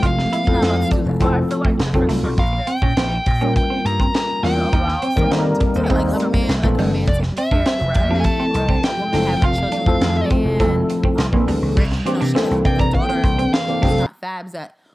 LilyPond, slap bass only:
\new Staff \with { instrumentName = "Slap bass" } { \clef bass \time 4/4 \key f \major \tempo 4 = 102 f,,8 r16 f,16 f,8 r16 f,,16 f,,8 r8 f,,16 f,,16 c,16 b,,16 | bes,,8 r16 bes,16 bes,,8 bes,8. r16 g,8 r8 e,8 | ees,8 r16 ees16 ees8 r16 ees,16 ees,8 r8 c,16 bes,,16 g,,16 ges,,16 | f,,8 r16 f,16 r16 f,,16 f,8. r16 c,8 r8 ges,,8 |
f,,8 r16 f,16 f,8 r16 f,,16 f,,8 r8 c,16 bes,,16 d,16 des,16 | c,8 r16 c16 r16 c,16 c8. r16 c,8 r8 f,,8 | }